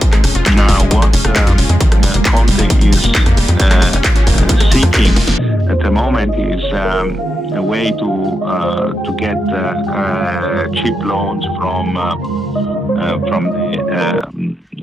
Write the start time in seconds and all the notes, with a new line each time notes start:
Already playing: G#4
0.01 C#3 F3 G#3 F4, kick, closed hi-hat
0.13 G#3, cross-stick, clap, closed hi-hat
0.24 F1 C#4, cross-stick, open hi-hat
0.35 F1 F4, closed hi-hat
0.46 G#4, kick, clap, closed hi-hat
0.57 F4, closed hi-hat
0.69 F1 C#4, kick, open hi-hat
0.80 F1 G#3, closed hi-hat
0.91 F3, kick, closed hi-hat
1.02 G#3, cross-stick, closed hi-hat
1.13 F1 C#4, open hi-hat
1.25 F1 F4, cross-stick, closed hi-hat
1.36 G#4, kick, clap, closed hi-hat
1.47 F2 F4, closed hi-hat
1.58 F1 C#4, open hi-hat
1.69 F2 G#3, closed hi-hat
1.80 D#3 A#3 F4 G4, kick, closed hi-hat
1.92 F3, cross-stick, closed hi-hat
2.03 F1 G3, open hi-hat
2.14 F1 A#3, closed hi-hat
2.25 D#4, kick, clap, closed hi-hat
2.37 A#3, closed hi-hat
2.48 F1 G3, open hi-hat
2.59 F1 F3, closed hi-hat
2.70 D#3, kick, closed hi-hat
2.81 F3, closed hi-hat
2.92 F1 G3, open hi-hat
3.04 F1 A#3, closed hi-hat
3.15 D#4, kick, clap, closed hi-hat
3.26 F2 A#3, cross-stick, closed hi-hat
3.37 F1 G3, open hi-hat
3.48 F2 F3, closed hi-hat
3.60 C#3 F3 A#3 F4 G#4, kick, closed hi-hat
3.71 G#3, cross-stick, clap, closed hi-hat
3.82 F1 A#3, cross-stick, open hi-hat
3.93 F1 C#4, closed hi-hat
4.04 F4, kick, clap, closed hi-hat
4.16 C#4, closed hi-hat
4.27 F1 A#3, kick, open hi-hat
4.38 F1 G#3, closed hi-hat
4.49 F3, kick, closed hi-hat
4.60 G#3, cross-stick, closed hi-hat
4.72 F1 G#3, open hi-hat
4.83 F2 F3, cross-stick, closed hi-hat
4.94 A#4, kick, clap, closed hi-hat
5.05 F1 G#3, snare, closed hi-hat
5.16 F1 F4, snare, open hi-hat
5.28 F1 F3, snare, closed hi-hat
5.39 D#3 C4 F4 G#4 D#5, crash, sub drop
5.72 C5
6.06 C#5
6.28 D#5
6.62 C#5
6.84 A#4
7.18 F2 C#3 G#3 G#4 F5
7.52 D#5
7.85 D#5
8.08 F5
8.41 D#5
8.63 C5
8.97 D#3 G3 A#4 G5
9.31 F5
9.64 F5
9.87 G5
10.20 F5
10.42 C#5
10.76 C#3 G#3 F4 G#5
11.10 G5
11.43 G5
11.66 G#5
11.99 A#5
12.22 C6
12.55 D#3 G#3 C5 D#5
12.89 C5
13.22 C#5
13.45 D#5
13.78 C#5
14.00 A#4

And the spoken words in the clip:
Now, what um, uh, Conte is uh, uh, seeking at the moment is um, a way to uh, to get uh, uh, cheap loans from from the um,